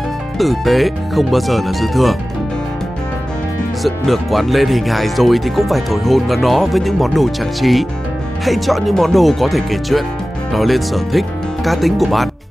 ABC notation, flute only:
X:1
M:4/4
L:1/8
Q:1/4=195
K:Bb
V:1 name="Flute"
a c f a b z3 | z g a b a d z2 | z8 | z8 |
z8 | z8 | z8 | z8 |
z8 | z8 |]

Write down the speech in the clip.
Tử tế không bao giờ là dư thừa. Dựng được quán lên hình hài rồi thì cũng phải thổi hồn vào nó với những món đồ trang trí. Hãy chọn những món đồ có thể kể chuyện, nói lên sở thích, cá tính của bạn,